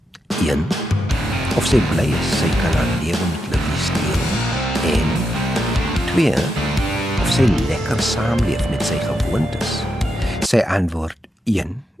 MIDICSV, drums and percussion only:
0, 0, Header, 1, 2, 480
1, 0, Start_track
1, 0, Key_signature, -1, "minor"
1, 0, Tempo, 404313
1, 1333, Time_signature, 4, 2, 24, 8
1, 12416, End_track
2, 0, Start_track
2, 0, Title_t, "Drums"
2, 359, Note_on_c, 9, 38, 67
2, 477, Note_off_c, 9, 38, 0
2, 838, Note_on_c, 9, 38, 88
2, 957, Note_off_c, 9, 38, 0
2, 1079, Note_on_c, 9, 45, 107
2, 1197, Note_off_c, 9, 45, 0
2, 1316, Note_on_c, 9, 46, 60
2, 1317, Note_on_c, 9, 36, 112
2, 1435, Note_off_c, 9, 46, 0
2, 1436, Note_off_c, 9, 36, 0
2, 1791, Note_on_c, 9, 46, 64
2, 1795, Note_on_c, 9, 38, 122
2, 1909, Note_off_c, 9, 46, 0
2, 1914, Note_off_c, 9, 38, 0
2, 2037, Note_on_c, 9, 36, 98
2, 2156, Note_off_c, 9, 36, 0
2, 2280, Note_on_c, 9, 46, 65
2, 2398, Note_off_c, 9, 46, 0
2, 2757, Note_on_c, 9, 46, 66
2, 2761, Note_on_c, 9, 38, 111
2, 2875, Note_off_c, 9, 46, 0
2, 2880, Note_off_c, 9, 38, 0
2, 3000, Note_on_c, 9, 36, 83
2, 3119, Note_off_c, 9, 36, 0
2, 3239, Note_on_c, 9, 46, 60
2, 3242, Note_on_c, 9, 36, 107
2, 3358, Note_off_c, 9, 46, 0
2, 3361, Note_off_c, 9, 36, 0
2, 3716, Note_on_c, 9, 46, 58
2, 3721, Note_on_c, 9, 38, 103
2, 3835, Note_off_c, 9, 46, 0
2, 3840, Note_off_c, 9, 38, 0
2, 4201, Note_on_c, 9, 36, 113
2, 4208, Note_on_c, 9, 46, 56
2, 4319, Note_off_c, 9, 36, 0
2, 4327, Note_off_c, 9, 46, 0
2, 4688, Note_on_c, 9, 46, 59
2, 4693, Note_on_c, 9, 38, 113
2, 4807, Note_off_c, 9, 46, 0
2, 4812, Note_off_c, 9, 38, 0
2, 4919, Note_on_c, 9, 36, 103
2, 4926, Note_on_c, 9, 49, 99
2, 5038, Note_off_c, 9, 36, 0
2, 5045, Note_off_c, 9, 49, 0
2, 5641, Note_on_c, 9, 46, 62
2, 5646, Note_on_c, 9, 38, 116
2, 5760, Note_off_c, 9, 46, 0
2, 5764, Note_off_c, 9, 38, 0
2, 5876, Note_on_c, 9, 36, 115
2, 5995, Note_off_c, 9, 36, 0
2, 6122, Note_on_c, 9, 46, 61
2, 6240, Note_off_c, 9, 46, 0
2, 6598, Note_on_c, 9, 46, 65
2, 6602, Note_on_c, 9, 38, 120
2, 6716, Note_off_c, 9, 46, 0
2, 6721, Note_off_c, 9, 38, 0
2, 6836, Note_on_c, 9, 36, 99
2, 6955, Note_off_c, 9, 36, 0
2, 7080, Note_on_c, 9, 36, 114
2, 7084, Note_on_c, 9, 46, 61
2, 7199, Note_off_c, 9, 36, 0
2, 7203, Note_off_c, 9, 46, 0
2, 7559, Note_on_c, 9, 46, 63
2, 7564, Note_on_c, 9, 38, 110
2, 7678, Note_off_c, 9, 46, 0
2, 7683, Note_off_c, 9, 38, 0
2, 8042, Note_on_c, 9, 36, 115
2, 8044, Note_on_c, 9, 46, 61
2, 8161, Note_off_c, 9, 36, 0
2, 8163, Note_off_c, 9, 46, 0
2, 8519, Note_on_c, 9, 36, 61
2, 8637, Note_off_c, 9, 36, 0
2, 8641, Note_on_c, 9, 47, 68
2, 8760, Note_off_c, 9, 47, 0
2, 8770, Note_on_c, 9, 45, 86
2, 8879, Note_on_c, 9, 36, 93
2, 8889, Note_off_c, 9, 45, 0
2, 8997, Note_off_c, 9, 36, 0
2, 9000, Note_on_c, 9, 57, 92
2, 9002, Note_on_c, 9, 36, 89
2, 9119, Note_off_c, 9, 57, 0
2, 9121, Note_off_c, 9, 36, 0
2, 9479, Note_on_c, 9, 46, 57
2, 9484, Note_on_c, 9, 38, 105
2, 9598, Note_off_c, 9, 46, 0
2, 9602, Note_off_c, 9, 38, 0
2, 9954, Note_on_c, 9, 46, 53
2, 9958, Note_on_c, 9, 36, 111
2, 10073, Note_off_c, 9, 46, 0
2, 10077, Note_off_c, 9, 36, 0
2, 10202, Note_on_c, 9, 36, 73
2, 10320, Note_off_c, 9, 36, 0
2, 10447, Note_on_c, 9, 46, 57
2, 10452, Note_on_c, 9, 38, 94
2, 10566, Note_off_c, 9, 46, 0
2, 10571, Note_off_c, 9, 38, 0
2, 10922, Note_on_c, 9, 36, 103
2, 10928, Note_on_c, 9, 46, 54
2, 11041, Note_off_c, 9, 36, 0
2, 11047, Note_off_c, 9, 46, 0
2, 11404, Note_on_c, 9, 46, 54
2, 11409, Note_on_c, 9, 38, 102
2, 11523, Note_off_c, 9, 46, 0
2, 11528, Note_off_c, 9, 38, 0
2, 11532, Note_on_c, 9, 38, 26
2, 11651, Note_off_c, 9, 38, 0
2, 11883, Note_on_c, 9, 46, 48
2, 11887, Note_on_c, 9, 36, 108
2, 12001, Note_off_c, 9, 46, 0
2, 12006, Note_off_c, 9, 36, 0
2, 12132, Note_on_c, 9, 36, 71
2, 12250, Note_off_c, 9, 36, 0
2, 12368, Note_on_c, 9, 46, 48
2, 12373, Note_on_c, 9, 38, 112
2, 12416, Note_off_c, 9, 38, 0
2, 12416, Note_off_c, 9, 46, 0
2, 12416, End_track
0, 0, End_of_file